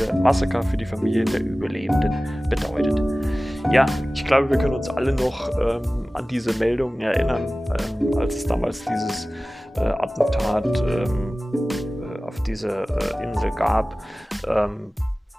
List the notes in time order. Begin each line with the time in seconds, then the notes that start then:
Already playing: D5
0.10 F#2 E5
1.02 A3 E4 F#4
1.89 D2 F#5
2.77 A3 D4 F#4 D5
3.65 D2 F#5
4.51 B3 D4 A4 E5
5.40 D5
7.13 E2 E5
8.00 D4 E4 G#4
8.87 F#5
9.77 E5
10.20 C#5
10.64 B2 D5
11.53 B3 D4 A4
12.90 D5
13.13 F#5
13.36 A5
13.62 G#5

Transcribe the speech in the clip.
Massaker für die Familien der Überlebenden bedeutet. Ja, ich glaube, wir können uns alle noch ähm, an diese Meldungen erinnern, ähm, als es damals dieses äh, Attentat ähm, äh, auf diese äh, Insel gab. Ähm,